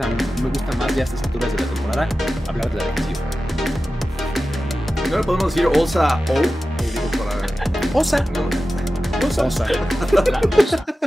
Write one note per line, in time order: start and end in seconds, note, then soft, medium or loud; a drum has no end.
0.00 0.18 F1 loud
0.00 6.75 D#3 medium
0.00 1.20 G#3 medium
0.00 1.20 C4 medium
0.00 0.10 D#4 medium
0.00 1.20 F4 medium
0.00 0.10 F4 medium
0.00 0.10 G#4 medium
0.00 closed hi-hat medium
0.11 cross-stick medium
0.20 0.36 F1 loud
0.20 snare loud
0.20 closed hi-hat medium
0.37 0.53 D#1 loud
0.37 open hi-hat medium
0.55 0.88 F1 loud
0.55 closed hi-hat loud
0.72 kick medium
0.72 snare soft
0.72 closed hi-hat medium
0.81 0.88 D#4 medium
0.81 0.88 F4 medium
0.81 0.88 G#4 loud
0.89 1.23 F1 medium
0.89 snare loud
0.89 closed hi-hat medium
0.98 kick loud
1.07 closed hi-hat medium
1.24 1.57 D#1 loud
1.24 6.75 G3 medium
1.24 6.75 A#3 medium
1.24 6.75 G4 medium
1.24 kick loud
1.24 closed hi-hat medium
1.41 1.49 D#4 medium
1.41 1.49 G4 medium
1.41 1.49 A#4 medium
1.41 closed hi-hat medium
1.59 2.09 C#2 loud
1.59 snare loud
1.59 closed hi-hat medium
1.76 snare soft
1.76 closed hi-hat medium
1.93 cross-stick medium
1.93 closed hi-hat loud
2.11 2.61 D#1 loud
2.11 kick loud
2.11 closed hi-hat medium
2.19 2.27 D#4 medium
2.19 2.27 G4 medium
2.19 2.27 A#4 loud
2.28 snare loud
2.28 closed hi-hat medium
2.37 kick medium
2.37 cross-stick medium
2.45 closed hi-hat medium
2.63 2.96 D#1 loud
2.63 kick loud
2.63 closed hi-hat loud
2.71 cross-stick soft
2.80 2.88 D#4 medium
2.80 2.88 G4 medium
2.80 2.88 A#4 medium
2.80 closed hi-hat medium
2.89 cross-stick medium
2.97 3.13 D#1 loud
2.97 snare loud
2.97 closed hi-hat medium
3.15 3.48 D#1 medium
3.15 open hi-hat medium
3.32 closed hi-hat loud
3.49 4.00 D#1 medium
3.49 kick medium
3.49 snare soft
3.49 closed hi-hat medium
3.58 3.66 D#4 loud
3.58 3.66 G4 medium
3.58 3.66 A#4 loud
3.67 snare loud
3.67 closed hi-hat loud
3.75 kick loud
3.84 closed hi-hat medium
4.01 4.35 D#1 medium
4.01 kick loud
4.01 closed hi-hat loud
4.19 4.26 D#4 medium
4.19 4.26 G4 medium
4.19 4.26 A#4 medium
4.19 closed hi-hat medium
4.36 4.87 C#2 loud
4.36 snare loud
4.36 closed hi-hat loud
4.53 snare soft
4.53 closed hi-hat medium
4.71 cross-stick medium
4.71 closed hi-hat loud
4.88 5.39 D#1 medium
4.88 kick loud
4.88 closed hi-hat medium
4.97 5.04 D#4 loud
4.97 5.04 G4 medium
4.97 5.04 A#4 loud
5.05 snare loud
5.05 closed hi-hat loud
5.14 kick medium
5.14 cross-stick medium
5.23 closed hi-hat medium
5.40 5.73 D#1 loud
5.40 kick loud
5.40 closed hi-hat loud
5.49 cross-stick soft
5.57 5.65 D#4 medium
5.57 5.65 G4 medium
5.57 5.65 A#4 medium
5.57 closed hi-hat medium
5.66 cross-stick medium
5.75 5.91 D#1 loud
5.75 snare loud
5.75 closed hi-hat loud
5.92 6.77 D#2 loud
5.92 open hi-hat medium
6.10 closed hi-hat loud
6.27 snare soft
6.27 closed hi-hat medium
6.35 6.43 D#4 medium
6.35 6.43 G4 medium
6.35 6.43 A#4 loud
6.44 snare loud
6.44 closed hi-hat loud
6.62 closed hi-hat medium
6.79 7.64 F1 loud
6.79 10.85 D#3 medium
6.79 10.85 G#3 medium
6.79 9.54 C4 medium
6.79 10.85 F4 medium
6.79 kick loud
6.79 closed hi-hat loud
6.79 crash loud
6.88 closed hi-hat soft
6.96 7.04 D#4 medium
6.96 7.04 F4 medium
6.96 7.04 G#4 medium
6.96 closed hi-hat medium
7.14 snare loud
7.14 closed hi-hat medium
7.31 snare soft
7.31 closed hi-hat medium
7.40 closed hi-hat soft
7.48 closed hi-hat loud
7.57 closed hi-hat soft
7.66 7.81 F1 medium
7.66 kick loud
7.66 closed hi-hat medium
7.74 7.82 D#4 medium
7.74 7.82 F4 medium
7.74 7.82 G#4 loud
7.74 cross-stick soft
7.83 9.20 F1 loud
7.83 snare loud
7.83 closed hi-hat loud
7.92 kick medium
7.92 cross-stick soft
8.00 closed hi-hat medium
8.18 kick loud
8.18 closed hi-hat medium
8.26 closed hi-hat soft
8.35 8.43 D#4 medium
8.35 8.43 F4 medium
8.35 8.43 G#4 medium
8.35 cross-stick soft
8.35 closed hi-hat medium
8.52 snare loud
8.52 closed hi-hat medium
8.70 open hi-hat medium
8.78 closed hi-hat soft
8.87 cross-stick soft
8.87 closed hi-hat loud
8.96 closed hi-hat soft
9.04 kick medium
9.04 snare soft
9.04 closed hi-hat medium
9.13 9.21 D#4 medium
9.13 9.21 F4 medium
9.13 9.21 G#4 loud
9.22 9.55 F1 loud
9.22 snare loud
9.22 closed hi-hat medium
9.30 kick loud
9.30 cross-stick soft
9.39 closed hi-hat medium
9.56 10.16 F1 loud
9.56 10.85 A#3 medium
9.56 kick loud
9.56 closed hi-hat loud
9.65 closed hi-hat soft
9.74 9.81 D#4 medium
9.74 9.81 F4 medium
9.74 9.81 G#4 medium
9.74 closed hi-hat medium
9.91 snare loud
9.91 closed hi-hat medium
10.08 snare soft
10.08 closed hi-hat medium
10.16 10.42 E1 loud
10.16 closed hi-hat soft
10.26 closed hi-hat loud
10.34 closed hi-hat soft
10.43 10.59 F1 medium
10.43 kick loud
10.43 closed hi-hat medium
10.52 10.59 D#4 medium
10.52 10.59 F4 medium
10.52 10.59 G#4 loud
10.52 cross-stick soft
10.60 snare loud
10.60 closed hi-hat medium
10.69 kick medium
10.69 cross-stick soft
10.78 10.85 G#1 loud
10.78 closed hi-hat medium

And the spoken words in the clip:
a mí me gusta más ya a estas alturas de la temporada hablar de la defensiva. No le podemos decir Osa O, eh, digo, para... Osa. osa. Osa. La osa.